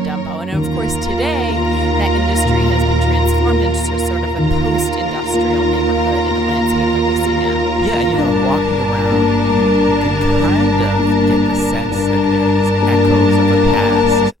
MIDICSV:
0, 0, Header, 1, 8, 480
1, 0, Start_track
1, 0, Tempo, 990099
1, 255, Time_signature, 4, 2, 24, 8
1, 729, Tempo, 956938
1, 3609, Tempo, 927357
1, 7271, End_track
2, 0, Start_track
2, 0, Title_t, "Violin section"
2, 0, Program_c, 0, 48
2, 256, Note_on_c, 0, 82, 42
2, 2151, Note_off_c, 0, 82, 0
2, 2173, Note_on_c, 0, 82, 44
2, 4078, Note_off_c, 0, 82, 0
2, 4101, Note_on_c, 0, 81, 49
2, 6006, Note_off_c, 0, 81, 0
2, 6026, Note_on_c, 0, 81, 55
2, 7271, Note_off_c, 0, 81, 0
2, 7271, End_track
3, 0, Start_track
3, 0, Title_t, "Violin section"
3, 0, Program_c, 1, 48
3, 0, Note_on_c, 1, 70, 42
3, 0, Note_on_c, 1, 73, 42
3, 137, Note_off_c, 1, 73, 0
3, 138, Note_off_c, 1, 70, 0
3, 262, Note_on_c, 1, 70, 47
3, 2154, Note_off_c, 1, 70, 0
3, 2177, Note_on_c, 1, 70, 48
3, 4080, Note_off_c, 1, 70, 0
3, 4094, Note_on_c, 1, 70, 52
3, 6003, Note_off_c, 1, 70, 0
3, 6024, Note_on_c, 1, 70, 56
3, 7271, Note_off_c, 1, 70, 0
3, 7271, End_track
4, 0, Start_track
4, 0, Title_t, "Viola section"
4, 0, Program_c, 2, 48
4, 255, Note_on_c, 2, 65, 45
4, 2151, Note_off_c, 2, 65, 0
4, 2173, Note_on_c, 2, 65, 45
4, 4078, Note_off_c, 2, 65, 0
4, 4100, Note_on_c, 2, 62, 53
4, 6015, Note_off_c, 2, 62, 0
4, 6021, Note_on_c, 2, 62, 56
4, 7271, Note_off_c, 2, 62, 0
4, 7271, End_track
5, 0, Start_track
5, 0, Title_t, "French horn section"
5, 0, Program_c, 3, 60
5, 254, Note_on_c, 3, 58, 43
5, 254, Note_on_c, 3, 65, 41
5, 2150, Note_off_c, 3, 58, 0
5, 2150, Note_off_c, 3, 65, 0
5, 2168, Note_on_c, 3, 65, 43
5, 2169, Note_on_c, 3, 58, 46
5, 4075, Note_off_c, 3, 65, 0
5, 4076, Note_off_c, 3, 58, 0
5, 4100, Note_on_c, 3, 58, 50
5, 4100, Note_on_c, 3, 70, 48
5, 5940, Note_off_c, 3, 58, 0
5, 5940, Note_off_c, 3, 70, 0
5, 6028, Note_on_c, 3, 70, 57
5, 6029, Note_on_c, 3, 58, 53
5, 7271, Note_off_c, 3, 58, 0
5, 7271, Note_off_c, 3, 70, 0
5, 7271, End_track
6, 0, Start_track
6, 0, Title_t, "Felt piano"
6, 0, Program_c, 4, 0
6, 0, Control_c, 4, 64, 127
6, 0, Note_on_c, 4, 58, 27
6, 0, Note_on_c, 4, 61, 27
6, 0, Note_on_c, 4, 70, 30
6, 234, Note_off_c, 4, 58, 0
6, 236, Note_off_c, 4, 61, 0
6, 237, Note_off_c, 4, 70, 0
6, 252, Note_on_c, 4, 39, 40
6, 264, Control_c, 4, 64, 0
6, 346, Control_c, 4, 64, 127
6, 713, Note_off_c, 4, 39, 0
6, 724, Note_on_c, 4, 58, 31
6, 727, Note_on_c, 4, 65, 33
6, 730, Note_on_c, 4, 70, 36
6, 1185, Note_off_c, 4, 58, 0
6, 1186, Note_off_c, 4, 65, 0
6, 1188, Note_off_c, 4, 70, 0
6, 1203, Note_on_c, 4, 46, 33
6, 1688, Note_on_c, 4, 58, 34
6, 1690, Note_on_c, 4, 65, 34
6, 1691, Note_on_c, 4, 70, 35
6, 1976, Note_off_c, 4, 46, 0
6, 2151, Note_off_c, 4, 58, 0
6, 2151, Note_off_c, 4, 65, 0
6, 2152, Note_off_c, 4, 70, 0
6, 2172, Note_on_c, 4, 39, 45
6, 2180, Control_c, 4, 64, 0
6, 2271, Control_c, 4, 64, 127
6, 2638, Note_off_c, 4, 39, 0
6, 2650, Note_on_c, 4, 58, 33
6, 2652, Note_on_c, 4, 65, 34
6, 2654, Note_on_c, 4, 70, 38
6, 3114, Note_off_c, 4, 58, 0
6, 3116, Note_off_c, 4, 65, 0
6, 3117, Note_off_c, 4, 70, 0
6, 3136, Note_on_c, 4, 58, 32
6, 3605, Note_off_c, 4, 58, 0
6, 3613, Note_on_c, 4, 58, 35
6, 3615, Note_on_c, 4, 65, 37
6, 3617, Note_on_c, 4, 70, 41
6, 4077, Note_off_c, 4, 58, 0
6, 4078, Note_off_c, 4, 65, 0
6, 4080, Note_off_c, 4, 70, 0
6, 4097, Note_on_c, 4, 43, 44
6, 4108, Control_c, 4, 64, 0
6, 4199, Control_c, 4, 64, 127
6, 4564, Note_off_c, 4, 43, 0
6, 4575, Note_on_c, 4, 58, 41
6, 4578, Note_on_c, 4, 62, 37
6, 4581, Note_on_c, 4, 70, 42
6, 5039, Note_off_c, 4, 58, 0
6, 5040, Note_off_c, 4, 62, 0
6, 5041, Note_off_c, 4, 70, 0
6, 5063, Note_on_c, 4, 50, 38
6, 5545, Note_on_c, 4, 58, 39
6, 5548, Note_on_c, 4, 62, 41
6, 5548, Note_on_c, 4, 70, 43
6, 5836, Note_off_c, 4, 50, 0
6, 6005, Note_off_c, 4, 58, 0
6, 6006, Note_off_c, 4, 70, 0
6, 6007, Note_off_c, 4, 62, 0
6, 6027, Note_on_c, 4, 43, 54
6, 6034, Control_c, 4, 64, 0
6, 6122, Control_c, 4, 64, 127
6, 6484, Note_off_c, 4, 43, 0
6, 6494, Note_on_c, 4, 58, 42
6, 6497, Note_on_c, 4, 62, 41
6, 6499, Note_on_c, 4, 70, 49
6, 6951, Note_off_c, 4, 58, 0
6, 6952, Note_off_c, 4, 62, 0
6, 6953, Note_off_c, 4, 70, 0
6, 6972, Note_on_c, 4, 58, 45
6, 7271, Note_off_c, 4, 58, 0
6, 7271, End_track
7, 0, Start_track
7, 0, Title_t, "Cello section"
7, 0, Program_c, 5, 48
7, 0, Note_on_c, 5, 42, 43
7, 137, Note_off_c, 5, 42, 0
7, 254, Note_on_c, 5, 39, 46
7, 2150, Note_off_c, 5, 39, 0
7, 2170, Note_on_c, 5, 39, 48
7, 4077, Note_off_c, 5, 39, 0
7, 4097, Note_on_c, 5, 43, 55
7, 6005, Note_off_c, 5, 43, 0
7, 6027, Note_on_c, 5, 43, 64
7, 7271, Note_off_c, 5, 43, 0
7, 7271, End_track
8, 0, Start_track
8, 0, Title_t, "Double bass section"
8, 0, Program_c, 6, 48
8, 251, Note_on_c, 6, 39, 48
8, 2149, Note_off_c, 6, 39, 0
8, 2166, Note_on_c, 6, 39, 48
8, 4074, Note_off_c, 6, 39, 0
8, 4098, Note_on_c, 6, 31, 54
8, 6005, Note_off_c, 6, 31, 0
8, 6019, Note_on_c, 6, 31, 60
8, 7271, Note_off_c, 6, 31, 0
8, 7271, End_track
0, 0, End_of_file